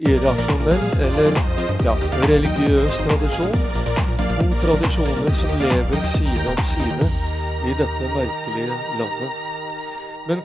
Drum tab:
CC |----------------|----------------|----------------|----------------|
HH |x-oxx-oxx-oxx-ox|x-oxx-oxx-oxx-ox|x-oxx-oxx-oxx-ox|x-oxx-oxx-oxx-ox|
SH |x-xxx-xxx-xxx-xx|x-xxx-xxx-xxx-xx|x-xxx-xxx-xxx-xx|x-xxx-xxx-xxx-xx|
CP |----x-------x---|----x-------x---|----x-------x---|----x-------x---|
FT |----------------|----------------|----------------|----------------|
CG |o---o-o----o----|----o-o---------|o---o-o----o----|----o-o---------|
BD |o---o---o---o---|o---o---o---o---|o---o---o---o---|o---o---o---o---|

CC |x---------------|----------------|
HH |----------------|----------------|
SH |----------------|----------------|
CP |----------------|----------------|
FT |o---------------|----------------|
CG |----------------|----------------|
BD |o---------------|----------------|